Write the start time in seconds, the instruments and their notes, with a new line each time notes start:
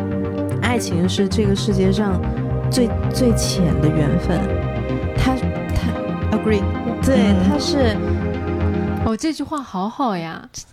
Already playing: synth drone G2, string machine G3 D4 F4 A#4 D5, synth texture G5
0.11 analog synth bass G2
0.24 analog synth bass G2
0.38 analog synth bass D4
0.51 analog synth bass C3
0.64 analog synth bass G2
0.78 analog synth bass G3
0.91 analog synth bass G2
1.04 analog synth bass G2
1.17 synth drone C2, analog synth bass G3, string machine A#3
1.31 analog synth bass F2
1.35 string machine D#4
1.44 analog synth bass C2, string machine C5
1.53 string machine D#5
1.57 analog synth bass C3
1.67 analog synth bass C2, string machine G4
1.84 analog synth bass C2
1.97 analog synth bass G3
2.10 analog synth bass F2
2.23 analog synth bass C2
2.37 analog synth bass C3
2.50 analog synth bass C2
2.63 analog synth bass C2
2.77 analog synth bass G3
2.90 analog synth bass F2
3.03 analog synth bass C2
3.16 analog synth bass C3
3.30 analog synth bass C2
3.43 analog synth bass C2
3.56 analog synth bass G3
3.69 analog synth bass F2
3.83 analog synth bass C2
3.96 analog synth bass C3
4.09 analog synth bass C2
4.22 analog synth bass C2
4.36 analog synth bass G3
4.49 analog synth bass F2
4.62 analog synth bass C3
4.76 analog synth bass A#2
4.89 analog synth bass C3
5.02 analog synth bass F2
5.15 analog synth bass C2
5.29 analog synth bass C2
5.42 analog synth bass F2, synth drone F2, string machine G#3
5.55 analog synth bass F3
5.69 analog synth bass F2, string machine F4
5.82 analog synth bass F2
5.95 analog synth bass C4
6.08 analog synth bass F3
6.22 analog synth bass F2
6.35 analog synth bass F3
6.48 analog synth bass F2
6.61 analog synth bass F2
6.75 analog synth bass C4
6.88 analog synth bass F3
7.01 analog synth bass F2
7.15 analog synth bass F3
7.28 analog synth bass F2
7.41 analog synth bass F2
7.54 analog synth bass C4
7.68 analog synth bass F3
7.81 analog synth bass F2
7.94 analog synth bass F3
8.07 analog synth bass F2
8.21 analog synth bass F2
8.34 analog synth bass C4
8.47 analog synth bass F3
8.61 analog synth bass F2
8.74 analog synth bass F3
8.87 analog synth bass F2
9.00 analog synth bass F2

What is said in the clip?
爱情是这个世界上最最浅的缘分，它 agree。对、嗯。它是哦，这句话好好呀，